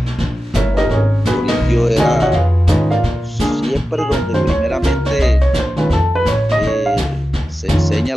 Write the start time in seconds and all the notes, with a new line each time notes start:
Already playing: B1
0.06 snare
0.18 A#1, brush sweep, kick, snare
0.54 G1 E4 A#4 C#5 E5, kick, snare, hi-hat pedal
0.77 D#4 G4 A#4 D#5, snare
0.89 G#1 C#4 G#4 A#4 C#5, brush sweep, kick, snare
1.25 A#1 B3 F#4 G#4 B4, kick, snare, hi-hat pedal
1.48 D#4 A#4 B4 D#5, snare, ride
1.60 B1, brush sweep
1.96 C#2 D#3 G#3 C#4 F#4 D#5 G#5, kick, snare, hi-hat pedal
2.00 G#4 C#5
2.08 B1, snare
2.20 G#1 F#4 C#5 D#5 F#5, snare
2.32 F2 F4 G#4 F5, brush sweep, kick, snare
2.36 B4
2.67 G#2 D#3 G#3 C#4 D#4 F4 G#4 B4 D#5, kick, snare, hi-hat pedal
2.91 F4 A#4 D5 F5, snare
3.03 A#2, brush sweep, kick, snare
3.39 D3 G#3 A#3 D4 G#4, kick, snare, hi-hat pedal
3.62 snare
3.75 A#2, brush sweep, kick, snare
3.98 G#4
4.11 F#2 A#4, kick, snare, hi-hat pedal
4.33 D#3 G#3 C#4 F#4 C5, snare
4.47 D#2 C#5, brush sweep, kick, snare
4.70 F4, muted upright bass stroke
4.82 C#2 A#4, kick, snare, hi-hat pedal
5.05 C#5, snare
5.18 C2 D#5, brush sweep, kick, snare
5.41 C#5, snare
5.53 A#1, kick, snare, hi-hat pedal
5.59 C5
5.76 D#3 G#3 C#4 F4 B4, snare
5.90 F2 A4, brush sweep, kick, snare
6.15 B4
6.25 A1 C#5, kick, snare, hi-hat pedal
6.49 D#5, snare
6.62 A#1, brush sweep, kick, snare
6.67 C#5
6.86 F5
6.97 C#2, kick, snare, hi-hat pedal
7.33 D#2, brush sweep, kick, snare
7.68 F2 D#3 G#3 C#4 F4, kick, snare, hi-hat pedal
7.92 snare
8.05 G#2, brush sweep, kick, snare